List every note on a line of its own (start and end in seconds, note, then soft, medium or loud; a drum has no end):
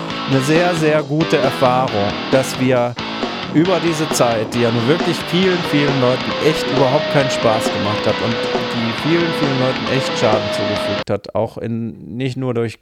0.09 0.31 A1 medium
0.09 0.31 A2 medium
0.09 0.32 A2 medium
0.09 0.32 E3 loud
0.09 0.32 A3 loud
0.09 0.33 A3 medium
0.09 kick loud
0.09 open hi-hat medium
0.32 0.53 C2 medium
0.32 0.54 C3 medium
0.32 0.54 G3 loud
0.32 0.54 C4 loud
0.32 0.55 C4 medium
0.32 kick medium
0.32 open hi-hat medium
0.54 0.75 E2 medium
0.54 0.75 E3 loud
0.54 0.76 E3 medium
0.54 0.76 B3 loud
0.54 0.77 B3 medium
0.54 0.76 E4 loud
0.54 0.77 E4 medium
0.54 snare loud
0.54 open hi-hat medium
0.76 0.97 A1 medium
0.76 0.94 A2 medium
0.76 0.95 A2 medium
0.76 0.94 E3 medium
0.76 0.95 E3 medium
0.76 kick medium
0.76 snare soft
0.76 open hi-hat medium
0.99 open hi-hat medium
1.20 1.42 G2 medium
1.20 1.42 G3 medium
1.20 1.43 G3 medium
1.20 1.43 D4 loud
1.20 1.43 D4 medium
1.20 1.43 G4 loud
1.20 kick loud
1.20 snare soft
1.20 open hi-hat medium
1.43 1.64 E2 medium
1.43 1.64 E3 medium
1.43 1.65 E3 medium
1.43 1.65 B3 medium
1.43 1.65 E4 medium
1.43 1.66 E4 loud
1.43 snare loud
1.43 open hi-hat medium
1.65 1.86 A1 medium
1.65 1.83 A2 medium
1.65 1.84 A2 medium
1.65 1.83 E3 medium
1.65 1.84 E3 medium
1.65 kick medium
1.65 open hi-hat medium
1.87 2.08 B0 medium
1.87 2.09 B1 loud
1.87 2.09 F#2 loud
1.87 2.10 F#2 loud
1.87 2.09 B2 loud
1.87 2.10 B2 loud
1.87 kick medium
1.87 open hi-hat medium
2.09 2.30 D#1 medium
2.09 2.31 D#2 medium
2.09 2.31 A#2 medium
2.09 2.32 A#2 medium
2.09 2.31 D#3 loud
2.09 2.32 D#3 loud
2.09 kick medium
2.09 open hi-hat medium
2.31 2.53 G1 medium
2.31 2.53 G2 medium
2.31 2.54 G2 medium
2.31 2.54 D3 loud
2.31 2.54 D3 medium
2.31 2.54 G3 loud
2.31 snare loud
2.31 open hi-hat medium
2.53 2.75 B0 medium
2.53 2.72 B1 medium
2.53 2.72 F#2 medium
2.53 kick medium
2.53 snare soft
2.53 open hi-hat medium
2.76 open hi-hat medium
2.97 3.19 A1 medium
2.97 3.19 A2 medium
2.97 3.20 A2 medium
2.97 3.20 E3 loud
2.97 3.21 E3 medium
2.97 3.20 A3 loud
2.97 3.21 A3 medium
2.97 kick loud
2.97 open hi-hat medium
3.20 3.41 F#1 medium
3.20 3.42 F#2 medium
3.20 3.42 C#3 medium
3.20 3.43 C#3 medium
3.20 3.42 F#3 loud
3.20 3.43 F#3 loud
3.20 snare loud
3.20 open hi-hat medium
3.42 3.64 B0 medium
3.42 3.60 B1 medium
3.42 3.61 B1 medium
3.42 3.61 F#2 medium
3.42 kick medium
3.42 open hi-hat medium
3.65 3.86 B0 medium
3.65 3.86 B1 medium
3.65 3.87 F#2 medium
3.65 3.87 F#2 loud
3.65 3.87 B2 loud
3.65 kick loud
3.65 open hi-hat medium
3.87 4.08 D#1 medium
3.87 4.09 D#2 medium
3.87 4.08 D#2 medium
3.87 4.09 A#2 medium
3.87 4.09 D#3 medium
3.87 4.09 D#3 loud
3.87 kick loud
3.87 open hi-hat medium
4.08 4.30 G1 medium
4.08 4.30 G2 medium
4.08 4.31 G2 medium
4.08 4.31 D3 loud
4.08 4.32 D3 medium
4.08 4.31 G3 loud
4.08 4.32 G3 medium
4.08 snare loud
4.08 open hi-hat medium
4.31 4.52 B0 medium
4.31 4.49 B1 medium
4.31 4.50 B1 medium
4.31 4.49 F#2 medium
4.31 4.50 F#2 medium
4.31 kick medium
4.31 open hi-hat medium
4.51 4.95 D#1 loud
4.51 4.96 D#2 medium
4.51 4.98 D#2 loud
4.51 4.97 A#2 medium
4.51 4.97 D#3 loud
4.51 kick loud
4.51 open hi-hat medium
4.56 4.99 A#2 medium
4.56 4.99 D#3 loud
4.77 snare soft
4.77 open hi-hat medium
4.97 5.19 C1 medium
4.97 5.19 C2 medium
4.97 5.21 C2 medium
4.97 5.19 G2 medium
4.97 5.21 G2 medium
4.97 5.20 C3 medium
4.97 snare loud
4.97 open hi-hat medium
5.01 5.21 C3 loud
5.20 5.41 G1 loud
5.20 5.42 G2 medium
5.20 5.43 G2 loud
5.20 5.42 D3 medium
5.20 5.43 D3 loud
5.20 5.42 G3 loud
5.20 5.44 G3 loud
5.20 kick loud
5.20 open hi-hat medium
5.42 5.63 B0 medium
5.42 5.51 B1 medium
5.42 5.52 F#2 medium
5.42 5.50 F#3 medium
5.42 5.50 D#4 medium
5.42 kick loud
5.42 crash loud
5.42 crash medium
5.51 5.59 B1 medium
5.51 5.60 F#2 medium
5.51 5.58 F#3 medium
5.51 5.57 D#4 medium
5.58 5.67 B1 medium
5.58 5.67 F#2 medium
5.58 5.65 F#3 medium
5.58 5.64 D#4 medium
5.64 5.85 B0 medium
5.64 5.75 B1 medium
5.64 5.75 F#2 medium
5.64 5.72 F#3 medium
5.64 5.72 D#4 medium
5.64 6.06 B4 loud
5.64 kick medium
5.64 crash medium
5.73 5.82 B1 medium
5.73 5.82 F#2 medium
5.73 5.80 F#3 medium
5.73 5.80 D#4 medium
5.81 5.90 B1 medium
5.81 5.90 F#2 medium
5.81 5.87 F#3 medium
5.81 5.88 D#4 medium
5.87 6.07 B0 medium
5.87 5.97 B1 medium
5.87 5.98 F#2 medium
5.87 5.96 F#3 medium
5.87 5.95 D#4 medium
5.87 snare loud
5.87 crash medium
5.95 6.05 B1 medium
5.95 6.06 F#2 medium
5.95 6.03 F#3 medium
5.95 6.03 D#4 medium
6.04 6.13 B1 medium
6.04 6.14 F#2 medium
6.04 6.11 F#3 medium
6.04 6.12 D#4 medium
6.09 6.30 B0 medium
6.09 6.20 F#3 medium
6.09 6.19 D#4 medium
6.09 crash medium
6.14 6.19 B1 medium
6.14 6.21 F#2 medium
6.20 6.27 B1 medium
6.20 6.29 F#2 medium
6.20 6.26 F#3 medium
6.20 6.27 D#4 medium
6.20 kick medium
6.26 6.35 B1 medium
6.26 6.36 F#2 medium
6.26 6.34 F#3 medium
6.26 6.34 D#4 medium
6.26 6.52 C5 medium
6.31 6.52 B0 medium
6.31 6.42 F#3 medium
6.31 6.42 D#4 medium
6.31 kick loud
6.31 crash medium
6.36 6.43 B1 medium
6.36 6.44 F#2 medium
6.42 6.51 B1 medium
6.42 6.52 F#2 medium
6.42 6.49 F#3 medium
6.42 6.49 D#4 medium
6.50 6.74 B0 medium
6.50 6.59 B1 medium
6.50 6.59 F#2 medium
6.50 6.57 F#3 medium
6.50 6.57 D#4 medium
6.50 6.76 B4 medium
6.54 crash medium
6.58 6.66 B1 medium
6.58 6.67 F#2 medium
6.58 6.64 F#3 medium
6.58 6.65 D#4 medium
6.64 6.73 B1 medium
6.64 6.73 F#2 medium
6.64 6.72 F#3 medium
6.64 6.73 D#4 medium
6.64 snare soft
6.72 6.96 D#1 loud
6.72 6.81 B1 medium
6.72 6.81 F#2 medium
6.72 6.80 F#3 medium
6.72 6.81 D#4 medium
6.72 7.16 D#5 loud
6.72 crash medium
6.77 6.88 F#3 medium
6.77 snare loud
6.81 6.89 B1 medium
6.81 6.89 F#2 medium
6.81 6.89 D#4 medium
6.89 6.96 B1 medium
6.89 6.97 F#2 medium
6.89 6.96 F#3 medium
6.89 6.95 D#4 medium
6.96 7.17 B0 loud
6.96 7.04 B1 medium
6.96 7.04 F#2 medium
6.96 7.02 F#3 medium
6.96 7.04 D#4 medium
6.96 crash medium
7.03 7.12 B1 medium
7.03 7.12 F#2 medium
7.03 7.10 F#3 medium
7.03 7.11 D#4 medium
7.11 7.20 B1 medium
7.11 7.21 F#2 medium
7.11 7.19 F#3 medium
7.11 7.20 D#4 medium
7.18 7.40 B0 loud
7.18 7.28 B1 medium
7.18 7.27 F#3 medium
7.18 7.27 D#4 loud
7.18 7.42 D#5 loud
7.18 kick loud
7.18 crash medium
7.22 7.28 F#2 medium
7.28 7.36 B1 medium
7.28 7.36 F#2 medium
7.28 7.35 F#3 medium
7.28 7.36 D#4 medium
7.35 7.44 B1 medium
7.35 7.44 F#2 medium
7.35 7.42 F#3 medium
7.35 7.44 D#4 medium
7.40 7.63 B0 medium
7.40 7.51 F#3 medium
7.40 7.85 C5 loud
7.40 kick medium
7.40 crash medium
7.45 7.51 B1 medium
7.45 7.51 F#2 medium
7.45 7.51 D#4 medium
7.51 7.59 B1 medium
7.51 7.59 F#2 medium
7.51 7.59 F#3 medium
7.51 7.58 D#4 medium
7.59 7.67 B1 medium
7.59 7.67 F#2 medium
7.59 7.66 F#3 medium
7.59 7.66 D#4 medium
7.65 7.85 B0 medium
7.65 7.74 B1 medium
7.65 7.75 F#2 medium
7.65 7.74 F#3 medium
7.65 7.74 D#4 medium
7.65 snare loud
7.65 crash medium
7.74 7.82 B1 medium
7.74 7.83 F#2 medium
7.74 7.82 F#3 medium
7.74 7.82 D#4 medium
7.82 7.90 B1 medium
7.82 7.91 F#2 medium
7.82 7.90 F#3 medium
7.82 7.90 D#4 medium
7.82 8.71 B4 medium
7.86 8.07 B0 medium
7.86 7.97 F#3 medium
7.86 crash medium
7.91 7.98 B1 medium
7.91 7.98 F#2 medium
7.91 7.98 D#4 medium
7.97 8.06 B1 medium
7.97 8.06 F#2 medium
7.97 8.05 F#3 medium
7.97 8.04 D#4 medium
7.97 kick medium
8.05 8.13 B1 medium
8.05 8.14 F#2 medium
8.05 8.13 F#3 medium
8.05 8.12 D#4 medium
8.09 8.29 B0 loud
8.09 kick medium
8.09 crash medium
8.13 8.21 B1 medium
8.13 8.22 F#2 medium
8.13 8.21 F#3 medium
8.13 8.21 D#4 medium
8.21 8.28 B1 medium
8.21 8.29 F#2 medium
8.21 8.28 F#3 medium
8.21 8.28 D#4 medium
8.28 8.52 B0 medium
8.28 8.36 B1 medium
8.28 8.37 F#2 medium
8.28 8.36 F#3 medium
8.28 8.36 D#4 medium
8.28 kick medium
8.28 crash medium
8.36 8.44 B1 medium
8.36 8.45 F#2 medium
8.36 8.44 F#3 medium
8.36 8.44 D#4 medium
8.43 8.51 B1 medium
8.43 8.53 F#2 medium
8.43 8.52 F#3 medium
8.43 8.52 D#4 medium
8.43 snare soft
8.51 8.74 D#1 medium
8.51 8.59 B1 medium
8.51 8.61 F#2 medium
8.51 8.59 F#3 medium
8.51 8.60 D#4 medium
8.51 snare loud
8.51 crash medium
8.60 8.68 B1 medium
8.60 8.68 F#2 medium
8.60 8.67 F#3 medium
8.60 8.67 D#4 medium
8.67 8.74 B1 medium
8.67 8.76 F#2 medium
8.67 8.74 F#3 medium
8.67 8.74 D#4 medium
8.74 8.96 B0 loud
8.74 8.82 B1 medium
8.74 8.83 F#2 medium
8.74 8.82 F#3 medium
8.74 8.82 D#4 medium
8.74 crash medium
8.83 8.90 B1 medium
8.83 8.91 F#2 medium
8.83 8.90 F#3 medium
8.83 8.91 D#4 medium
8.90 8.98 B1 medium
8.90 8.99 F#2 medium
8.90 8.98 F#3 medium
8.90 8.98 D#4 medium
8.98 9.19 C1 loud
8.98 9.06 A2 medium
8.98 9.06 E3 medium
8.98 9.06 E4 medium
8.98 9.06 A4 loud
8.98 kick loud
8.98 crash medium
9.06 9.12 A2 medium
9.06 9.14 E3 medium
9.06 9.13 E4 medium
9.06 9.14 A4 medium
9.12 9.20 A2 medium
9.12 9.22 E3 medium
9.12 9.22 E4 medium
9.12 9.21 A4 medium
9.18 9.41 C1 medium
9.18 9.28 A2 medium
9.18 9.29 A4 medium
9.18 9.61 B4 loud
9.18 kick medium
9.18 crash medium
9.22 9.30 E3 medium
9.22 9.28 E4 medium
9.28 9.36 A2 medium
9.28 9.37 E3 medium
9.28 9.36 E4 medium
9.28 9.37 A4 medium
9.37 9.44 A2 medium
9.37 9.45 E3 medium
9.37 9.45 E4 medium
9.37 9.45 A4 medium
9.42 9.63 C1 medium
9.42 9.51 A2 medium
9.42 9.52 E3 medium
9.42 9.51 E4 medium
9.42 9.52 A4 medium
9.42 snare loud
9.42 crash medium
9.51 9.59 A2 medium
9.51 9.60 E3 medium
9.51 9.59 E4 medium
9.51 9.60 A4 medium
9.59 9.67 A2 medium
9.59 9.68 E3 medium
9.59 9.68 E4 medium
9.59 9.68 A4 medium
9.64 9.85 C1 medium
9.64 9.74 A2 medium
9.64 9.76 A4 medium
9.64 crash medium
9.68 9.74 E3 medium
9.68 9.75 E4 medium
9.75 9.82 A2 medium
9.75 9.83 E3 medium
9.75 9.83 E4 medium
9.75 9.84 A4 medium
9.75 kick medium
9.83 9.90 A2 medium
9.83 9.91 E3 medium
9.83 9.90 E4 medium
9.83 9.91 A4 medium
9.87 10.08 C1 loud
9.87 9.98 A2 medium
9.87 9.98 E3 medium
9.87 9.98 E4 medium
9.87 10.10 C5 loud
9.87 kick loud
9.87 crash medium
9.91 9.99 A4 medium
9.98 10.04 A2 medium
9.98 10.05 E3 medium
9.98 10.07 E4 medium
9.98 10.07 A4 medium
10.05 10.13 A2 medium
10.05 10.14 E3 medium
10.05 10.14 E4 medium
10.05 10.14 A4 medium
10.09 10.30 C1 medium
10.09 10.33 B4 medium
10.09 crash medium
10.14 10.21 A2 medium
10.14 10.22 E3 medium
10.14 10.21 E4 medium
10.14 10.22 A4 medium
10.22 10.29 A2 medium
10.22 10.29 E3 medium
10.22 10.29 E4 medium
10.22 10.29 A4 medium
10.22 snare soft
10.29 10.52 D#1 loud
10.29 10.36 A2 medium
10.29 10.36 E3 medium
10.29 10.37 E4 medium
10.29 10.37 A4 medium
10.29 10.74 D#5 loud
10.29 snare loud
10.29 crash medium
10.36 10.44 A2 medium
10.36 10.44 E3 medium
10.36 10.46 E4 medium
10.36 10.44 A4 medium
10.45 10.52 A2 medium
10.45 10.52 E3 medium
10.45 10.52 E4 medium
10.45 10.53 A4 medium
10.52 10.73 C1 medium
10.52 10.59 A2 medium
10.52 10.59 E3 medium
10.52 10.60 E4 medium
10.52 10.61 A4 medium
10.52 crash medium
10.60 10.67 A2 medium
10.60 10.67 E3 medium
10.60 10.68 E4 medium
10.60 10.68 A4 medium
10.67 10.75 A2 medium
10.67 10.75 E3 medium
10.67 10.77 E4 medium
10.67 10.76 A4 medium
10.75 10.97 C1 loud
10.75 10.83 A2 medium
10.75 10.84 E3 medium
10.75 10.84 E4 medium
10.75 10.85 A4 loud
10.75 10.99 D#5 loud
10.75 kick loud
10.75 crash medium
10.83 10.91 A2 medium
10.83 10.91 E3 medium
10.83 10.92 E4 medium
10.83 10.92 A4 medium
10.92 10.99 A2 medium
10.92 11.00 E3 medium
10.92 11.00 E4 medium
10.92 11.00 A4 medium
10.96 11.03 C1 medium
10.96 11.03 C5 loud
10.96 kick medium
10.96 crash medium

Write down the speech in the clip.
eine sehr, sehr gute Erfahrung, dass wir über diese Zeit, die ja nur wirklich vielen, vielen Leuten echt überhaupt keinen Spaß gemacht hat und die vielen, vielen Leuten echt Schaden zugefügt hat, auch in, nicht nur durch